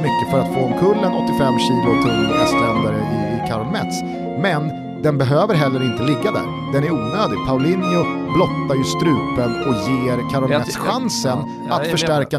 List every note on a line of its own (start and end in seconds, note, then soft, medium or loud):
0.04 1.81 A#1 medium
0.04 0.13 A#3 medium
0.04 0.27 A#5 loud
0.15 0.33 F2 medium
0.27 0.45 F3 medium
0.27 0.48 F3 medium
0.27 0.49 F5 medium
0.38 0.56 C#4 medium
0.47 0.57 F#3 loud
0.47 0.66 F4 medium
0.47 0.72 F#5 loud
0.60 0.78 C#4 medium
0.70 0.78 G#3 medium
0.70 0.89 C#5 medium
0.70 0.97 G#5 medium
0.82 1.01 F5 medium
0.93 1.83 A#3 loud
0.93 1.12 C#5 medium
0.93 1.85 A#5 loud
1.05 1.23 F5 medium
1.16 1.35 C#5 medium
1.28 1.46 F4 medium
1.40 1.58 C#4 medium
1.51 1.69 F3 medium
1.62 1.80 F2 medium
1.73 1.84 F3 medium
1.84 2.72 C#2 medium
1.84 2.06 C#4 loud
1.84 2.09 C#6 loud
1.95 2.14 C#3 medium
2.07 2.25 F3 medium
2.07 2.29 F4 medium
2.07 2.30 F6 loud
2.19 2.37 C#4 medium
2.29 2.51 D#4 loud
2.29 2.48 A#4 medium
2.29 2.52 D#6 loud
2.40 2.59 F4 medium
2.51 2.59 C#4 medium
2.51 2.70 C#5 medium
2.51 2.74 C#6 loud
2.64 2.75 A#5 medium
2.75 3.64 D#2 medium
2.75 2.83 C4 loud
2.75 2.83 C6 loud
2.87 3.05 D#3 medium
2.98 3.17 F#3 soft
2.98 3.45 G#3 medium
2.98 3.44 G#5 medium
3.10 3.28 F#4 medium
3.22 3.40 C5 medium
3.33 3.51 F#4 medium
3.43 3.67 F#3 medium
3.43 3.66 F#5 medium
3.43 3.63 F#5 medium
3.55 3.67 C6 medium
3.67 4.57 F2 medium
3.67 4.12 F#3 medium
3.67 4.15 F#5 medium
3.79 3.97 F3 soft
3.90 4.09 A#3 soft
4.03 4.21 F4 soft
4.13 5.27 F3 medium
4.13 4.32 C#5 soft
4.13 5.29 F5 medium
4.26 4.44 A#4 medium
4.37 4.55 F5 soft
4.49 4.60 C#6 soft
4.59 5.49 F2 medium
4.71 4.89 C3 soft
4.84 5.02 A3 soft
4.96 5.14 F4 soft
5.07 5.25 C5 soft
5.20 5.37 A4 soft
5.31 5.49 F5 soft
5.43 5.53 C6 soft
5.52 6.42 A#2 medium
5.52 5.75 C#4 medium
5.52 5.74 C#6 medium
5.65 5.82 F3 soft
5.74 5.94 A#3 soft
5.74 5.99 F4 medium
5.74 5.98 F6 medium
5.87 6.05 F4 soft
5.97 6.22 D#4 medium
5.97 6.17 A#4 soft
5.97 6.21 D#6 medium
6.12 6.29 F4 soft
6.21 6.43 C#4 medium
6.21 6.40 F5 soft
6.21 6.47 C#6 medium
6.33 6.44 A#5 soft
6.41 7.32 D#2 medium
6.41 6.65 C4 medium
6.45 6.70 C6 medium
6.55 6.73 A#2 soft
6.66 6.85 A#3 soft
6.66 6.86 C#4 medium
6.66 6.92 C#6 medium
6.78 6.96 F#4 soft
6.86 7.35 D#4 medium
6.86 7.08 A#4 soft
6.91 7.35 D#6 medium
7.01 7.19 F#4 soft
7.13 7.31 F#5 medium
7.25 7.35 A#5 medium
7.34 8.23 F2 medium
7.34 7.57 C4 medium
7.34 7.44 C6 medium
7.47 7.65 C3 soft
7.55 7.76 F3 soft
7.55 7.81 F4 medium
7.59 7.67 F6 medium
7.69 7.87 F4 medium
7.80 8.05 D#4 medium
7.80 7.98 A4 soft
7.80 8.03 D#6 loud
7.92 8.10 F4 medium
8.03 8.27 C#4 medium
8.03 8.21 F5 medium
8.03 8.12 C#6 medium
8.14 8.25 A5 soft
8.26 9.13 D#2 medium
8.26 8.50 C4 medium
8.26 8.51 C6 loud
8.36 8.55 D#3 medium
8.48 8.66 F3 soft
8.48 8.70 C#4 medium
8.48 8.71 C#6 medium
8.59 8.77 F4 medium
8.70 9.20 C4 medium
8.70 8.89 A4 medium
8.70 9.18 C6 medium
8.83 9.00 F4 soft
8.93 9.11 F5 medium
9.05 9.16 A5 medium
9.16 10.04 C#2 medium
9.16 9.42 C#4 medium
9.16 9.39 C#6 medium
9.27 9.45 C#3 soft
9.38 9.56 F3 soft
9.38 9.65 F4 medium
9.38 9.63 F6 medium
9.49 9.68 F4 soft
9.60 9.87 D#4 medium
9.60 9.79 A#4 medium
9.60 9.84 D#6 loud
9.72 9.90 F4 medium
9.83 10.07 C#4 medium
9.83 10.01 F5 soft
9.83 10.09 C#6 medium
9.95 10.06 A#5 soft
10.06 10.51 D#2 medium
10.06 10.52 C4 medium
10.06 10.52 C6 medium
10.18 10.36 A#2 soft
10.29 10.47 F#3 soft
10.41 10.52 D#4 soft
10.51 10.97 F2 soft
10.51 11.01 A3 soft
10.51 10.98 A5 medium
10.64 10.83 C3 soft
10.74 10.94 F3 soft
10.86 10.98 D#4 soft
10.98 12.22 A#2 soft
10.98 12.22 A#3 soft
10.98 12.22 A#5 medium
11.11 11.30 A#3 soft
11.22 11.41 F3 soft
11.34 11.53 C#4 soft
11.45 11.65 F4 soft
11.58 11.77 C#4 soft
11.70 11.89 C#5 soft
11.81 12.00 F5 soft
11.93 12.12 C#5 soft
12.04 12.22 F5 soft
12.16 12.22 C#5 soft